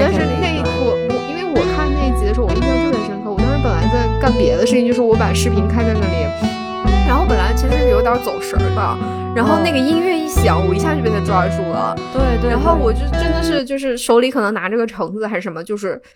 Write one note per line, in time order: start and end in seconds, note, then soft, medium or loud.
0.00 0.90 E2 medium
0.00 0.62 E3 medium
0.00 0.19 G4 medium
0.16 0.61 B3 soft
0.16 0.65 A4 medium
0.63 1.08 E3 soft
0.63 1.10 B4 medium
1.09 1.54 B3 soft
1.09 1.55 G4 medium
1.55 2.74 B1 medium
1.55 2.00 E3 soft
1.55 2.43 F#4 medium
2.01 2.45 B3 soft
2.47 2.91 E3 soft
2.47 2.52 E4 medium
2.56 2.62 F#4 medium
2.62 2.91 E4 medium
2.92 3.36 B3 medium
2.92 3.05 F#4 medium
3.37 4.51 A1 medium
3.37 3.81 A3 medium
3.37 3.82 G4 medium
3.82 4.25 A3 soft
3.82 4.26 A4 medium
4.26 4.68 A3 soft
4.26 4.87 B4 medium
4.69 5.11 A3 soft
4.92 4.98 A4 medium
5.12 6.25 E2 medium
5.12 5.55 A3 medium
5.12 5.75 G4 medium
5.56 5.98 A3 medium
5.80 5.94 E4 medium
5.95 6.01 F#4 medium
5.99 6.40 A3 soft
5.99 6.41 E4 medium
6.41 6.84 A3 medium
6.41 6.83 F#4 medium
6.84 7.97 B1 medium
6.84 7.26 B3 medium
6.84 7.29 G4 medium
7.27 7.68 B3 medium
7.27 7.68 A4 medium
7.69 8.10 B3 medium
7.69 8.11 B4 medium
8.11 8.54 B3 soft
8.11 8.59 G4 medium
8.55 9.73 F#2 medium
8.55 8.99 B3 medium
8.59 9.43 F#4 medium
9.01 9.44 B3 medium
9.45 9.89 B3 soft
9.45 9.93 E4 medium
9.90 10.34 B3 medium
9.90 10.34 F#4 medium
10.36 11.55 E2 medium
10.36 11.26 E3 medium
10.36 11.06 G4 medium
10.81 11.26 B3 soft
11.06 11.29 F#4 medium
11.28 11.72 E3 medium
11.28 11.92 E4 medium
11.73 12.17 B3 soft
11.97 12.19 F#4 medium
12.18 13.40 B1 medium
12.18 12.63 E3 medium
12.18 13.56 G4 medium
12.65 13.11 B3 soft
13.12 13.58 E3 soft
13.12 13.57 E4 medium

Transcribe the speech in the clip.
但是那我我因为我看那一集的时候，我印象特别深刻。我当时本来在干别的事情，就是我把视频开在那里，嗯，然后本来其实是有点走神儿的，然后那个哦音乐一响，我一下就被他抓住了。对对，然后我就真的是就是手里可能拿着个橙子还是什么，就是